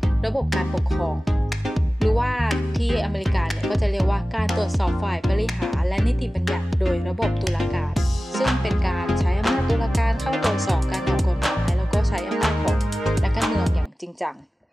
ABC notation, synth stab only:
X:1
M:4/4
L:1/16
Q:1/4=121
K:Ablyd
V:1 name="Synth stab"
[A,CEG]3 z [A,CEG]2 z [A,CEG]2 z [A,CEA]2 z [A,CEG]2 z | [A,CEG]3 z [A,CEG]2 z [A,CEG]2 z [A,CEG]2 z [A,CEG]2 z | [B,CDF]3 z [B,CDF]2 z [B,CDF]2 z [B,CDF]2 z [B,CDF]2 z | [B,CDG]3 z [B,CDA]2 z [B,CDF]2 z [B,CDF]2 z [B,CDF]2 z |
[A,CFA]2 z [A,CFB]2 z [A,CFA]2 z [A,CFA]2 z [A,CFA]2 [CDEG]2- | [CDEG]2 z [CDEF]2 z [CDEG]2 z [CDEG]2 z [CDEG]3 z | [B,EAB]2 z [B,EAB]2 z [B,EAc]2 z [B,EAc]2 z [B,EAB]3 z |]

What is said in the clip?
ระบบการปกครองหรือว่าที่อเมริกาเนี่ยก็จะเรียกว่าการตรวจสอบฝ่ายบริหารและนิติบัญญัติโดยระบบตุลาการซึ่งเป็นการใช้อำนาจตุลาการเข้าตรวจสอบการออกกฎหมาย แล้วก็ใช้อำนาจของนักการเมืองอย่างจริงจัง